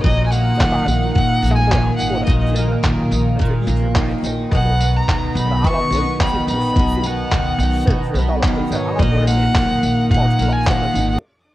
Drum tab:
TB |-x-x-x-x|-x-x-x-x|-x-x-x-x|-x-x-x-x|
CP |--x---x-|--x---x-|--x---x-|--x---x-|
BD |o-o-o-o-|o-o-o-o-|o-o-o-o-|o-o-o-o-|

TB |-x-x-x-x|
CP |--x---x-|
BD |o-o-o-o-|